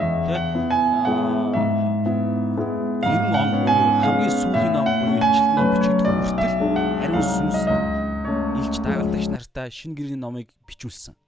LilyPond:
<<
  \new Staff \with { instrumentName = "Grand piano" } { \time 3/4 \key e \major \tempo 4 = 117 \tuplet 3/2 { e''4 fis''8~ fis''8 gis''4 } fis''4 | e''4. r4. | \key cis \phrygian \tuplet 3/2 { eis''4 fis''8~ fis''8 gis''4 } eis''4 | \tuplet 3/2 { e''4 fis''8~ fis''8 gis''4 } b'8 cis''8 |
\tuplet 3/2 { d''4 e''8~ e''8 fis''4 } eis''8. dis''16 | dis''4 cis''4. r8 | }
  \new Staff \with { instrumentName = "Grand piano" } { \time 3/4 \key e \major e,4 <b e'>4 <gis b e'>4 | gis,4 <b e'>4 <gis b e'>4 | \key cis \phrygian gis,4 <b cis'>4 <gis b cis'>4 | a,4 <a cis'>4 <fis a cis'>4 |
b,,4 <gis d'>4 <bis,, fis gis dis'>4 | cis,4 <a cis'>4 <cis, eis gis cis'>4 | }
>>